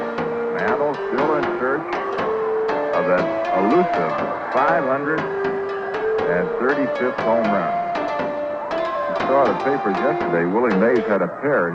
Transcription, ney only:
Already playing: A#4
0.59 A4
0.97 G4
1.20 F4
1.59 G4
1.67 F4
1.76 E4
1.84 F4
1.96 G4
2.19 A4
2.71 D5
2.94 C#5
3.20 E5
3.45 F5
3.94 D5
4.01 C#5
4.07 D5
4.59 C#5
4.96 A4
5.20 G4
5.95 A4
6.22 A#4
6.70 D5
6.96 C#5
7.20 E5
7.46 F5
7.97 D5
8.03 E5
8.11 D5
8.73 E5
8.96 D5
9.21 F5
9.45 G5
9.53 A5
9.60 G5
9.90 G5
9.96 F5
10.70 A#4
10.96 A4

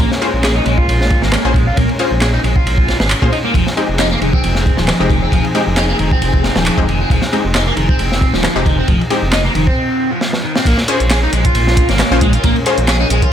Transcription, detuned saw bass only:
0.34 A#1
0.66 A#1
0.88 A#1
1.23 G#1
1.45 A#1
1.78 A#1
2.11 A#1
2.44 A#1
2.66 A#1
3.00 G#1
3.22 A#2
3.54 F1
3.89 F1
4.22 F1
4.44 F1
4.78 D#1
5.00 F1
5.32 F1
5.67 F1
6.00 F1
6.22 F1
6.56 D#1
6.78 F1
7.10 F1
7.45 F1
7.77 F1
7.99 F1
8.34 D#1
8.56 F1
8.88 F1
9.22 F1
9.55 F1
10.65 A#1
11.00 A#1
11.33 A#1
11.55 A#1
11.89 G#1
12.11 A#1
12.44 A#1
12.78 A#1
13.10 A#1

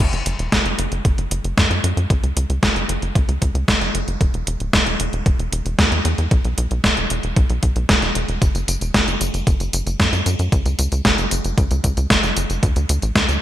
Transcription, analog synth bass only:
0.13 F#1
0.26 F#1
0.39 E1
0.52 F#1
0.65 F#1
0.79 F#1
0.92 F#1
1.05 F#1
1.18 F#1
1.31 F#1
1.44 F#1
1.58 F#2
1.71 F#2
1.84 F#2
1.97 F#2
2.10 C#2
2.23 C#2
2.36 C#2
2.50 C#2
2.63 F#1
2.76 F#1
2.89 F#1
3.02 F#1
3.15 C#2
3.28 C#2
3.42 C#2
3.55 C#2
3.68 F#1
3.81 F#1
3.94 F#1
4.07 F#1
4.21 E1
4.34 E1
4.47 E1
4.60 D1
4.73 E1
4.87 E1
5.00 E1
5.13 E1
5.26 E1
5.39 E1
5.52 E1
5.65 E1
5.79 E2
5.92 E2
6.05 E2
6.18 E2
6.31 B1
6.45 B1
6.58 B1
6.71 B1
6.84 E1
6.97 E1
7.10 E1
7.24 E1
7.36 B1
7.50 B1
7.63 B1
7.76 B1
7.89 E1
8.02 E1
8.15 E1
8.28 E1
8.42 F#1
8.55 F#1
8.68 F#1
8.81 E1
8.94 F#1
9.07 F#1
9.21 F#1
9.34 F#1
9.47 F#1
9.60 F#1
9.73 F#1
9.86 F#1
10.00 F#2
10.13 F#2
10.26 F#2
10.39 F#2
10.52 C#2
10.65 C#2
10.79 C#2
10.92 C#2
11.05 F#1
11.18 F#1
11.31 F#1
11.45 F#1
11.58 C#2
11.71 C#2
11.84 C#2
11.97 C#2
12.10 F#1
12.23 F#1
12.37 F#1
12.50 F#1
12.63 D2
12.76 D2
12.89 D2
13.02 A1
13.16 D2
13.29 D2

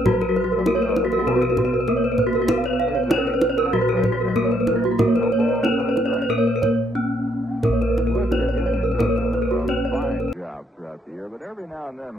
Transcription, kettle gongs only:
Already playing: A#1
0.06 F#4
0.66 B3
1.27 B2
1.87 B3
2.47 B4
3.09 B3
3.73 A#2
4.35 B3
4.99 A#4
5.63 B3
6.29 A#2
6.97 B3
7.63 A#4
7.69 A#1
8.32 B3
9.68 B3

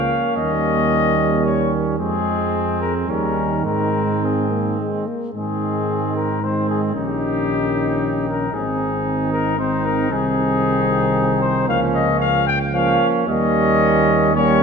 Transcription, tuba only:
Already playing: C#2
0.37 D#2
1.99 F2
3.08 D#2
3.65 G#2
5.35 G#2
6.95 A#1
8.53 G#1
10.11 C2
11.69 C#2
13.28 D#2

